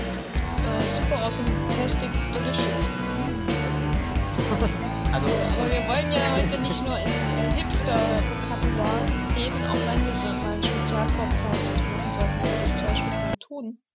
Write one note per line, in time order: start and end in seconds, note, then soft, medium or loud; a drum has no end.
0.00 0.19 B1 medium
0.13 ride medium
0.35 0.57 E1 medium
0.35 0.57 E2 medium
0.35 kick loud
0.35 open hi-hat medium
0.57 0.99 G1 medium
0.57 1.02 G2 loud
0.57 1.02 D5 medium
0.57 kick medium
0.80 snare loud
0.80 open hi-hat medium
1.02 1.44 A1 medium
1.02 1.46 A2 medium
1.02 1.23 B4 medium
1.02 kick loud
1.24 1.46 B4 medium
1.24 open hi-hat medium
1.47 1.89 G1 loud
1.47 1.91 G2 loud
1.47 1.69 E4 medium
1.47 kick loud
1.69 snare loud
1.69 open hi-hat medium
1.92 2.13 B1 medium
1.92 2.13 B2 medium
1.92 kick loud
2.13 2.35 A#1 medium
2.13 2.35 A#2 loud
2.13 kick loud
2.13 open hi-hat medium
2.36 2.78 E2 medium
2.36 2.80 E3 loud
2.36 2.79 D5 medium
2.58 snare loud
2.58 open hi-hat medium
2.81 3.23 B1 medium
2.81 3.25 B2 loud
2.81 3.02 B4 medium
2.81 kick medium
3.03 3.25 B4 medium
3.03 open hi-hat medium
3.25 3.47 E1 medium
3.25 3.44 E2 medium
3.25 3.47 E4 medium
3.48 3.91 D2 medium
3.48 3.93 D3 loud
3.48 snare loud
3.48 open hi-hat soft
3.93 4.14 E1 medium
3.93 4.15 E2 loud
3.93 kick medium
3.93 open hi-hat soft
4.16 4.57 G1 medium
4.16 4.60 G2 loud
4.16 kick loud
4.38 snare loud
4.38 open hi-hat medium
4.61 5.02 A1 medium
4.61 5.05 A2 medium
4.61 kick medium
4.82 5.26 G5 medium
4.82 open hi-hat medium
5.05 5.47 G1 medium
5.05 5.49 G2 medium
5.05 kick loud
5.27 5.49 E5 medium
5.27 snare loud
5.27 open hi-hat medium
5.50 5.71 B1 medium
5.50 5.72 B2 loud
5.50 5.71 D5 medium
5.50 kick loud
5.71 5.93 A#1 medium
5.71 5.94 A#2 loud
5.71 5.94 E5 medium
5.71 kick loud
5.71 open hi-hat medium
5.94 6.37 E2 medium
5.94 6.39 E3 loud
5.94 6.15 D5 medium
6.15 6.38 E5 medium
6.15 snare loud
6.15 open hi-hat medium
6.39 6.81 B1 medium
6.39 6.83 B2 medium
6.39 kick loud
6.61 open hi-hat medium
6.85 7.06 E1 medium
6.85 7.02 E2 medium
6.91 7.08 E5 loud
7.06 7.49 D2 medium
7.06 7.51 D3 loud
7.06 7.21 D5 medium
7.06 snare medium
7.06 open hi-hat medium
7.22 7.36 G5 medium
7.36 7.51 E5 medium
7.51 7.72 E1 medium
7.51 7.73 E2 loud
7.51 kick medium
7.51 open hi-hat medium
7.73 8.15 G1 medium
7.73 8.17 G2 loud
7.73 8.17 D5 medium
7.73 kick medium
7.95 snare loud
7.95 open hi-hat medium
8.18 8.60 A1 medium
8.18 8.62 A2 medium
8.18 8.39 B4 medium
8.18 kick loud
8.41 8.62 B4 medium
8.41 open hi-hat medium
8.62 9.04 G1 medium
8.62 9.06 G2 loud
8.62 8.85 E4 medium
8.62 kick loud
8.85 snare medium
8.85 open hi-hat medium
9.07 9.28 B1 medium
9.07 9.29 B2 loud
9.07 kick loud
9.29 9.51 A#1 loud
9.29 9.51 A#2 loud
9.29 kick loud
9.29 open hi-hat medium
9.52 9.94 E2 medium
9.52 9.96 E3 medium
9.52 9.95 D5 medium
9.74 snare loud
9.74 open hi-hat medium
9.97 10.38 B1 medium
9.97 10.41 B2 medium
9.97 10.19 B4 medium
9.97 kick loud
10.20 10.41 B4 medium
10.20 open hi-hat medium
10.42 10.63 E1 medium
10.42 10.59 E2 medium
10.42 10.63 E4 medium
10.63 11.06 D2 medium
10.63 11.08 D3 loud
10.63 snare loud
10.63 open hi-hat medium
11.09 11.29 E1 loud
11.09 11.30 E2 loud
11.09 kick medium
11.09 open hi-hat medium
11.31 11.72 G1 medium
11.31 11.75 G2 loud
11.31 kick loud
11.53 snare loud
11.53 open hi-hat medium
11.76 12.17 A1 medium
11.76 12.20 A2 loud
11.76 kick loud
11.98 12.42 G5 medium
11.98 open hi-hat medium
12.20 12.62 G1 loud
12.20 12.65 G2 loud
12.20 kick loud
12.44 12.65 E5 medium
12.44 snare loud
12.44 open hi-hat soft
12.65 12.86 B1 medium
12.65 12.87 B2 loud
12.65 12.87 D5 medium
12.65 kick loud
12.88 13.29 A1 medium
12.88 13.31 A2 loud
12.88 13.09 G5 medium
12.88 kick loud
12.88 open hi-hat medium
13.12 13.35 E5 medium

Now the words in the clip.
äh, super awesome, tastic, delicious. Mm, das ist ein schönes Wort. Also, So, aber wir wollen ja heute nicht nur in äh, Hipster-Vokabular reden, auch wenn wir so mal einen Spezialpodcast machen sollten, wo wir das zwei Stunden lang tun.